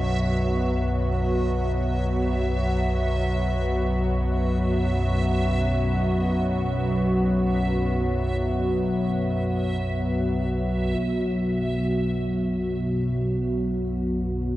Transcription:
0.00 10.97 B1 medium
0.00 10.97 F#2 medium
0.00 14.57 B2 medium
0.00 14.57 F#3 medium
0.00 14.57 B3 medium
0.00 14.57 F#4 medium
0.00 11.00 E5 medium
10.98 14.57 B1 medium
10.98 14.57 F#2 medium

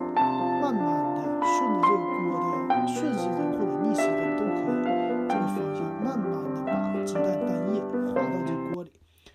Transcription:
0.00 0.12 C3 medium
0.00 0.39 F3 soft
0.00 0.60 C4 soft
0.00 0.80 D4 soft
0.00 1.03 F4 medium
0.00 0.16 C6 medium
0.16 2.73 C3 medium
0.16 1.47 A5 medium
0.39 0.74 F3 soft
0.60 0.95 C4 soft
0.80 1.16 D4 soft
1.03 1.38 F4 soft
1.24 1.59 D4 soft
1.42 1.80 F4 soft
1.42 1.88 B5 medium
1.68 2.03 D4 soft
1.83 2.23 F3 soft
1.83 2.73 C6 medium
2.08 2.44 C4 soft
2.30 2.66 F3 soft
2.53 2.75 C4 soft
2.70 5.29 B2 medium
2.70 4.01 G5 medium
2.96 3.31 B3 soft
3.17 3.52 F3 soft
3.37 3.73 D4 soft
3.60 3.95 G4 soft
3.80 4.16 D4 soft
3.98 4.37 G4 soft
3.98 4.88 E5 medium
4.23 4.59 D4 soft
4.45 4.81 F3 soft
4.67 5.03 B3 soft
4.86 5.25 F3 soft
4.86 5.32 F5 medium
5.10 5.33 B3 soft
5.30 6.66 G2 medium
5.30 6.69 G5 medium
5.56 5.92 G3 soft
5.80 6.16 E3 soft
6.02 6.39 C4 soft
6.24 6.61 G4 soft
6.45 6.70 C4 soft
6.67 8.16 G2 soft
6.67 7.17 E5 medium
6.94 7.33 G3 soft
7.15 7.58 D3 soft
7.15 8.19 D5 medium
7.41 7.83 B3 soft
7.67 8.10 G4 soft
7.93 8.20 B3 soft
8.16 8.74 C3 soft
8.16 8.74 C5 medium
8.45 8.74 E3 soft

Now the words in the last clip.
慢慢的顺着这个锅的顺时针或者逆时针都可以，这个方向慢慢的把鸡蛋蛋液滑到这锅里，